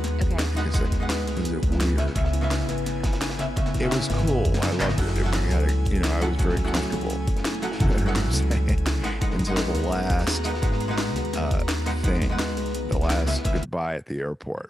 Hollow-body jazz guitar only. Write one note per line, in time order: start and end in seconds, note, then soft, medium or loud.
0.00 0.54 G#3 medium
0.00 0.55 D#4 medium
0.00 0.55 B4 medium
0.00 0.55 F#5 medium
0.56 0.62 G#3 medium
0.56 0.62 D#4 medium
0.56 0.62 B4 medium
0.56 0.63 F#5 medium
0.74 0.99 G#3 medium
0.74 0.99 D#4 medium
0.74 0.99 B4 medium
0.74 0.99 F#5 medium
1.00 1.43 G#3 medium
1.00 1.44 D#4 medium
1.00 1.44 B4 medium
1.00 1.45 F#5 medium
1.97 2.03 C#3 medium
1.97 2.03 C#4 medium
1.97 2.04 B4 medium
1.97 2.04 E5 medium
2.15 2.40 C#3 medium
2.15 2.40 C#4 medium
2.15 2.40 B4 medium
2.15 2.41 E5 medium
2.41 3.37 C#3 medium
2.41 3.37 C#4 medium
2.41 3.37 B4 medium
2.41 3.38 E5 medium
3.39 3.44 C#3 medium
3.39 3.45 C#4 medium
3.39 3.45 B4 medium
3.39 3.45 E5 medium
3.56 3.81 C#3 medium
3.56 3.81 C#4 medium
3.56 3.82 B4 medium
3.56 3.82 E5 medium
3.82 4.78 C#3 medium
3.82 4.78 C#4 medium
3.82 4.79 B4 medium
3.82 4.79 E5 medium
4.79 4.96 C#3 medium
4.79 4.96 C#4 medium
4.79 4.96 B4 medium
4.79 4.96 D#5 medium
4.97 5.22 F#3 medium
4.97 5.22 E4 medium
4.97 5.23 A4 medium
4.97 5.23 F#5 medium
5.23 6.19 F#3 medium
5.23 6.19 E4 medium
5.23 6.20 A4 medium
5.23 6.20 F#5 medium
6.21 6.27 F#3 medium
6.21 6.27 E4 medium
6.21 6.27 A4 medium
6.21 6.27 F#5 medium
6.39 6.64 F#3 medium
6.39 6.64 E4 medium
6.39 6.64 A4 medium
6.39 6.64 F#5 medium
6.65 7.60 F#3 medium
6.65 7.61 E4 medium
6.65 7.61 A4 medium
6.65 7.61 F#5 medium
7.62 7.68 F#3 medium
7.62 7.68 E4 medium
7.62 7.68 A4 medium
7.62 7.68 F#5 medium
7.80 8.05 F#3 medium
7.80 8.05 E4 medium
7.80 8.05 A4 medium
7.80 8.05 F#5 medium
8.06 9.01 F#3 medium
8.06 9.02 E4 medium
8.06 9.02 A4 medium
8.06 9.03 F#5 medium
9.03 9.09 G#3 medium
9.03 9.09 D#4 medium
9.03 9.09 B4 medium
9.03 9.10 F#5 medium
9.21 9.46 G#3 medium
9.21 9.46 D#4 medium
9.21 9.46 B4 medium
9.21 9.47 F#5 medium
9.47 10.42 G#3 medium
9.47 10.43 D#4 medium
9.47 10.43 B4 medium
9.47 10.44 F#5 medium
10.45 10.50 G#3 medium
10.45 10.50 D#4 medium
10.45 10.51 B4 medium
10.45 10.51 F#5 medium
10.62 10.87 G#3 medium
10.62 10.87 D#4 medium
10.62 10.87 B4 medium
10.62 10.88 F#5 medium
10.88 11.84 G#3 medium
10.88 11.84 D#4 medium
10.88 11.84 B4 medium
10.88 11.85 F#5 medium
11.86 11.91 G#3 medium
11.86 11.92 D#4 medium
11.86 11.92 B4 medium
11.86 11.92 F#5 medium
12.03 12.28 G#3 medium
12.03 12.28 D#4 medium
12.03 12.29 B4 medium
12.03 12.29 F#5 medium
12.29 12.73 G#3 medium
12.29 12.73 D#4 medium
12.29 12.74 B4 medium
12.29 12.74 F#5 medium
13.27 13.32 C#3 medium
13.27 13.33 C#4 medium
13.27 13.33 B4 medium
13.27 13.33 E5 medium
13.44 13.66 C#3 medium
13.44 13.66 C#4 medium
13.44 13.66 B4 medium
13.44 13.66 E5 medium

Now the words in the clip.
Okay. because it was it weird. It was cool. I loved it. We had a. You know, I was very comfortable. You know what I'm saying? Until the last uh thing, the last goodbye at the airport.